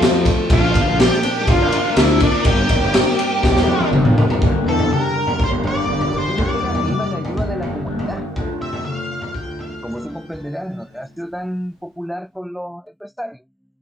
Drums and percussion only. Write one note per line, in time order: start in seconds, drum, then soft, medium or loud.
0.02 snare loud
0.02 ride loud
0.25 kick medium
0.25 snare soft
0.25 ride medium
0.50 kick loud
0.50 ride loud
0.74 kick medium
0.74 ride medium
1.00 snare loud
1.00 ride loud
1.12 snare soft
1.23 ride medium
1.47 kick loud
1.47 ride loud
1.72 ride medium
1.96 snare loud
1.96 ride loud
2.20 kick medium
2.20 ride medium
2.44 kick loud
2.44 ride loud
2.69 kick medium
2.69 ride medium
2.94 snare loud
2.94 ride loud
3.08 snare soft
3.19 ride medium
3.43 kick loud
3.43 snare medium
3.56 snare medium
3.67 high tom medium
3.81 high tom medium
3.93 mid tom medium
4.05 mid tom medium
4.18 floor tom loud
4.30 floor tom loud
4.42 kick loud
4.42 floor tom medium
4.79 floor tom medium
4.90 mid tom medium
5.27 floor tom medium
5.40 kick loud
5.64 floor tom medium
6.01 floor tom medium
6.38 kick loud
6.38 floor tom medium
6.75 floor tom medium
6.87 mid tom medium
7.25 floor tom medium
7.37 kick loud
7.63 floor tom medium
7.99 floor tom medium
8.36 kick loud
8.36 floor tom medium
8.73 floor tom medium
8.85 mid tom medium
9.22 floor tom medium
9.35 kick loud
9.59 floor tom medium
9.96 floor tom medium
10.32 kick loud
10.32 floor tom medium
10.70 floor tom medium
10.82 mid tom medium
11.07 mid tom medium
11.19 floor tom medium
11.31 kick loud
11.55 floor tom medium
11.55 mid tom medium
11.92 floor tom medium